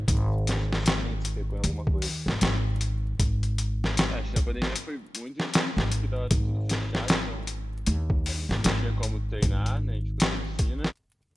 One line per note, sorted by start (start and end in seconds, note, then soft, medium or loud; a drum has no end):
0.08 1.61 G#1 medium
0.08 kick loud
0.08 closed hi-hat medium
0.47 snare soft
0.47 closed hi-hat medium
0.73 snare medium
0.86 snare loud
0.86 closed hi-hat medium
1.25 closed hi-hat medium
1.64 2.22 D#2 medium
1.64 closed hi-hat medium
1.87 kick medium
2.02 open hi-hat medium
2.26 2.40 G#1 medium
2.26 snare soft
2.41 3.17 G#1 medium
2.41 snare loud
2.41 closed hi-hat medium
2.81 closed hi-hat medium
3.19 4.72 G#1 medium
3.19 kick loud
3.19 closed hi-hat medium
3.43 closed hi-hat soft
3.58 closed hi-hat medium
3.84 snare soft
3.97 snare loud
3.97 closed hi-hat medium
4.36 kick medium
4.36 closed hi-hat medium
4.62 snare medium
4.76 closed hi-hat medium
5.15 closed hi-hat medium
5.40 snare soft
5.54 snare loud
5.54 closed hi-hat medium
5.77 6.28 G#1 medium
5.77 snare medium
5.92 closed hi-hat medium
6.31 7.84 G#1 medium
6.31 kick loud
6.31 closed hi-hat medium
6.69 snare soft
6.69 closed hi-hat medium
6.95 snare medium
7.08 snare loud
7.08 closed hi-hat medium
7.47 closed hi-hat medium
7.86 8.45 D#2 medium
7.86 closed hi-hat medium
8.10 kick medium
8.26 open hi-hat medium
8.49 8.63 G#1 medium
8.49 snare soft
8.64 9.40 G#1 medium
8.64 snare loud
8.64 closed hi-hat medium
9.03 closed hi-hat medium
9.42 10.93 G#1 medium
9.42 kick loud
9.42 closed hi-hat medium
9.66 closed hi-hat soft
10.20 snare loud
10.20 closed hi-hat medium
10.59 kick medium
10.59 closed hi-hat medium
10.84 snare medium